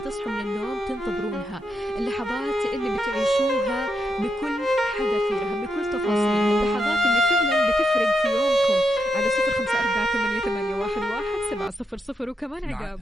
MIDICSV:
0, 0, Header, 1, 2, 480
1, 0, Start_track
1, 0, Tempo, 722022
1, 1134, Time_signature, 3, 2, 24, 8
1, 4011, Tempo, 733496
1, 6891, Tempo, 759494
1, 7675, End_track
2, 0, Start_track
2, 0, Title_t, "Viola"
2, 0, Program_c, 0, 41
2, 58, Note_on_c, 0, 68, 73
2, 175, Note_off_c, 0, 68, 0
2, 184, Note_on_c, 0, 70, 81
2, 293, Note_on_c, 0, 68, 75
2, 297, Note_off_c, 0, 70, 0
2, 409, Note_off_c, 0, 68, 0
2, 413, Note_on_c, 0, 67, 83
2, 652, Note_off_c, 0, 67, 0
2, 659, Note_on_c, 0, 65, 80
2, 882, Note_on_c, 0, 61, 62
2, 892, Note_off_c, 0, 65, 0
2, 935, Note_off_c, 0, 61, 0
2, 1076, Note_on_c, 0, 68, 57
2, 1128, Note_off_c, 0, 68, 0
2, 1130, Note_on_c, 0, 67, 86
2, 1370, Note_on_c, 0, 68, 86
2, 1373, Note_off_c, 0, 67, 0
2, 1492, Note_off_c, 0, 68, 0
2, 1501, Note_on_c, 0, 70, 78
2, 1609, Note_on_c, 0, 68, 92
2, 1615, Note_off_c, 0, 70, 0
2, 1846, Note_off_c, 0, 68, 0
2, 1863, Note_on_c, 0, 67, 87
2, 1976, Note_off_c, 0, 67, 0
2, 1979, Note_on_c, 0, 70, 91
2, 2093, Note_on_c, 0, 73, 107
2, 2096, Note_off_c, 0, 70, 0
2, 2321, Note_on_c, 0, 72, 88
2, 2328, Note_off_c, 0, 73, 0
2, 2447, Note_off_c, 0, 72, 0
2, 2450, Note_on_c, 0, 70, 80
2, 2572, Note_off_c, 0, 70, 0
2, 2574, Note_on_c, 0, 67, 94
2, 2805, Note_on_c, 0, 68, 80
2, 2813, Note_off_c, 0, 67, 0
2, 2929, Note_off_c, 0, 68, 0
2, 2941, Note_on_c, 0, 70, 87
2, 3057, Note_off_c, 0, 70, 0
2, 3057, Note_on_c, 0, 72, 105
2, 3173, Note_off_c, 0, 72, 0
2, 3174, Note_on_c, 0, 70, 93
2, 3293, Note_off_c, 0, 70, 0
2, 3293, Note_on_c, 0, 68, 102
2, 3527, Note_off_c, 0, 68, 0
2, 3529, Note_on_c, 0, 67, 94
2, 3769, Note_off_c, 0, 67, 0
2, 3776, Note_on_c, 0, 65, 93
2, 4010, Note_off_c, 0, 65, 0
2, 4011, Note_on_c, 0, 56, 94
2, 4015, Note_on_c, 0, 68, 111
2, 4476, Note_off_c, 0, 56, 0
2, 4504, Note_off_c, 0, 68, 0
2, 4512, Note_on_c, 0, 77, 121
2, 4975, Note_off_c, 0, 77, 0
2, 4980, Note_on_c, 0, 75, 104
2, 5455, Note_off_c, 0, 75, 0
2, 5464, Note_on_c, 0, 73, 113
2, 5931, Note_on_c, 0, 72, 120
2, 5934, Note_off_c, 0, 73, 0
2, 6404, Note_on_c, 0, 70, 103
2, 6410, Note_off_c, 0, 72, 0
2, 6879, Note_off_c, 0, 70, 0
2, 6889, Note_on_c, 0, 67, 90
2, 7124, Note_off_c, 0, 67, 0
2, 7124, Note_on_c, 0, 68, 92
2, 7244, Note_off_c, 0, 68, 0
2, 7257, Note_on_c, 0, 70, 84
2, 7367, Note_on_c, 0, 68, 90
2, 7371, Note_off_c, 0, 70, 0
2, 7611, Note_off_c, 0, 68, 0
2, 7616, Note_on_c, 0, 67, 89
2, 7675, Note_off_c, 0, 67, 0
2, 7675, End_track
0, 0, End_of_file